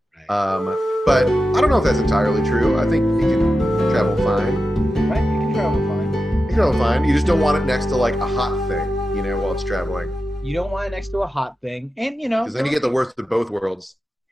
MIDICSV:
0, 0, Header, 1, 4, 480
1, 0, Start_track
1, 0, Key_signature, 1, "major"
1, 0, Tempo, 388601
1, 1325, Time_signature, 4, 2, 24, 8
1, 15617, End_track
2, 0, Start_track
2, 0, Title_t, "Alto flute"
2, 0, Program_c, 0, 73
2, 612, Note_on_c, 0, 69, 87
2, 1330, Note_on_c, 0, 71, 96
2, 1348, Note_off_c, 0, 69, 0
2, 1575, Note_on_c, 0, 66, 93
2, 1594, Note_off_c, 0, 71, 0
2, 2056, Note_on_c, 0, 67, 83
2, 2075, Note_off_c, 0, 66, 0
2, 2760, Note_off_c, 0, 67, 0
2, 2768, Note_on_c, 0, 67, 90
2, 3233, Note_on_c, 0, 64, 76
2, 3252, Note_off_c, 0, 67, 0
2, 3471, Note_off_c, 0, 64, 0
2, 3479, Note_on_c, 0, 64, 85
2, 4395, Note_off_c, 0, 64, 0
2, 4431, Note_on_c, 0, 69, 90
2, 5153, Note_on_c, 0, 71, 89
2, 5171, Note_off_c, 0, 69, 0
2, 5401, Note_off_c, 0, 71, 0
2, 5484, Note_on_c, 0, 67, 83
2, 5633, Note_on_c, 0, 69, 75
2, 5651, Note_off_c, 0, 67, 0
2, 5882, Note_on_c, 0, 67, 73
2, 5901, Note_off_c, 0, 69, 0
2, 8521, Note_off_c, 0, 67, 0
2, 9023, Note_on_c, 0, 67, 86
2, 13790, Note_off_c, 0, 67, 0
2, 15617, End_track
3, 0, Start_track
3, 0, Title_t, "Nylon-string guitar"
3, 0, Program_c, 1, 24
3, 1330, Note_on_c, 1, 55, 51
3, 1333, Note_on_c, 1, 59, 44
3, 1340, Note_on_c, 1, 69, 52
3, 1343, Note_on_c, 1, 66, 48
3, 1530, Note_off_c, 1, 59, 0
3, 1532, Note_off_c, 1, 66, 0
3, 1534, Note_off_c, 1, 69, 0
3, 1565, Note_on_c, 1, 59, 54
3, 1573, Note_on_c, 1, 66, 58
3, 1573, Note_on_c, 1, 69, 55
3, 2249, Note_off_c, 1, 59, 0
3, 2251, Note_off_c, 1, 66, 0
3, 2252, Note_off_c, 1, 69, 0
3, 2267, Note_off_c, 1, 55, 0
3, 2289, Note_on_c, 1, 50, 53
3, 2294, Note_on_c, 1, 59, 47
3, 2297, Note_on_c, 1, 66, 45
3, 2306, Note_on_c, 1, 69, 58
3, 2600, Note_off_c, 1, 66, 0
3, 2601, Note_off_c, 1, 59, 0
3, 2606, Note_off_c, 1, 69, 0
3, 2770, Note_on_c, 1, 59, 48
3, 2784, Note_on_c, 1, 69, 56
3, 3211, Note_off_c, 1, 59, 0
3, 3219, Note_off_c, 1, 69, 0
3, 3226, Note_off_c, 1, 50, 0
3, 3245, Note_on_c, 1, 57, 47
3, 3249, Note_on_c, 1, 60, 52
3, 3252, Note_on_c, 1, 67, 43
3, 3254, Note_on_c, 1, 71, 49
3, 3931, Note_off_c, 1, 60, 0
3, 3932, Note_off_c, 1, 67, 0
3, 3934, Note_off_c, 1, 71, 0
3, 3964, Note_off_c, 1, 57, 0
3, 3969, Note_on_c, 1, 54, 59
3, 3973, Note_on_c, 1, 60, 59
3, 3981, Note_on_c, 1, 64, 65
3, 4201, Note_on_c, 1, 50, 52
3, 4651, Note_off_c, 1, 54, 0
3, 4654, Note_off_c, 1, 60, 0
3, 4655, Note_off_c, 1, 64, 0
3, 4675, Note_on_c, 1, 54, 50
3, 4685, Note_on_c, 1, 60, 49
3, 4692, Note_on_c, 1, 64, 60
3, 5005, Note_off_c, 1, 54, 0
3, 5010, Note_off_c, 1, 60, 0
3, 5012, Note_off_c, 1, 64, 0
3, 5141, Note_off_c, 1, 50, 0
3, 5155, Note_on_c, 1, 55, 51
3, 5156, Note_on_c, 1, 59, 47
3, 5163, Note_on_c, 1, 66, 49
3, 5170, Note_on_c, 1, 69, 51
3, 5303, Note_off_c, 1, 59, 0
3, 5308, Note_off_c, 1, 66, 0
3, 5311, Note_off_c, 1, 69, 0
3, 5399, Note_on_c, 1, 59, 52
3, 5403, Note_on_c, 1, 66, 58
3, 5405, Note_on_c, 1, 69, 61
3, 6085, Note_off_c, 1, 59, 0
3, 6086, Note_off_c, 1, 66, 0
3, 6088, Note_off_c, 1, 69, 0
3, 6098, Note_off_c, 1, 55, 0
3, 6115, Note_on_c, 1, 50, 55
3, 6123, Note_on_c, 1, 59, 53
3, 6130, Note_on_c, 1, 66, 51
3, 6133, Note_on_c, 1, 69, 58
3, 6266, Note_off_c, 1, 59, 0
3, 6267, Note_off_c, 1, 66, 0
3, 6272, Note_off_c, 1, 69, 0
3, 6363, Note_on_c, 1, 59, 55
3, 6372, Note_on_c, 1, 69, 64
3, 6807, Note_off_c, 1, 59, 0
3, 6811, Note_off_c, 1, 69, 0
3, 6839, Note_on_c, 1, 59, 56
3, 6852, Note_on_c, 1, 69, 63
3, 7058, Note_off_c, 1, 50, 0
3, 7087, Note_on_c, 1, 55, 51
3, 7524, Note_off_c, 1, 59, 0
3, 7530, Note_off_c, 1, 69, 0
3, 7570, Note_on_c, 1, 59, 53
3, 7578, Note_on_c, 1, 69, 55
3, 8021, Note_off_c, 1, 55, 0
3, 8044, Note_off_c, 1, 59, 0
3, 8048, Note_off_c, 1, 69, 0
3, 8059, Note_on_c, 1, 50, 51
3, 8304, Note_on_c, 1, 59, 54
3, 8309, Note_on_c, 1, 66, 49
3, 8311, Note_on_c, 1, 69, 65
3, 8952, Note_on_c, 1, 55, 50
3, 8975, Note_off_c, 1, 59, 0
3, 8976, Note_off_c, 1, 66, 0
3, 8979, Note_off_c, 1, 69, 0
3, 8986, Note_off_c, 1, 50, 0
3, 9027, Note_on_c, 1, 59, 59
3, 9144, Note_on_c, 1, 69, 61
3, 13830, Note_off_c, 1, 55, 0
3, 13905, Note_off_c, 1, 59, 0
3, 14022, Note_off_c, 1, 69, 0
3, 15617, End_track
4, 0, Start_track
4, 0, Title_t, "Upright bass"
4, 0, Program_c, 2, 32
4, 1323, Note_on_c, 2, 31, 76
4, 1996, Note_off_c, 2, 31, 0
4, 2052, Note_on_c, 2, 38, 72
4, 2161, Note_off_c, 2, 38, 0
4, 2284, Note_on_c, 2, 38, 85
4, 2509, Note_off_c, 2, 38, 0
4, 2526, Note_on_c, 2, 38, 88
4, 3199, Note_off_c, 2, 38, 0
4, 3246, Note_on_c, 2, 33, 84
4, 3919, Note_off_c, 2, 33, 0
4, 3963, Note_on_c, 2, 36, 75
4, 4078, Note_off_c, 2, 36, 0
4, 4204, Note_on_c, 2, 38, 85
4, 4430, Note_off_c, 2, 38, 0
4, 4445, Note_on_c, 2, 33, 81
4, 5118, Note_off_c, 2, 33, 0
4, 5158, Note_on_c, 2, 31, 76
4, 5834, Note_off_c, 2, 31, 0
4, 5877, Note_on_c, 2, 38, 83
4, 5994, Note_off_c, 2, 38, 0
4, 6122, Note_on_c, 2, 38, 85
4, 6348, Note_off_c, 2, 38, 0
4, 6362, Note_on_c, 2, 38, 92
4, 7034, Note_off_c, 2, 38, 0
4, 7085, Note_on_c, 2, 31, 86
4, 7755, Note_off_c, 2, 31, 0
4, 7805, Note_on_c, 2, 38, 74
4, 7917, Note_off_c, 2, 38, 0
4, 8041, Note_on_c, 2, 38, 73
4, 8266, Note_off_c, 2, 38, 0
4, 8277, Note_on_c, 2, 38, 79
4, 8950, Note_off_c, 2, 38, 0
4, 9002, Note_on_c, 2, 31, 75
4, 13831, Note_off_c, 2, 31, 0
4, 15617, End_track
0, 0, End_of_file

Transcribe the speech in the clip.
Right. Um, but I don't know if that's entirely true. I think it can travel fine. right? It can travel fine. It can travel fine. You just don't want it next to like a hot thing, you know, while it's traveling, You don't want it next to a hot thing. And you know, because then you get the worst of both worlds.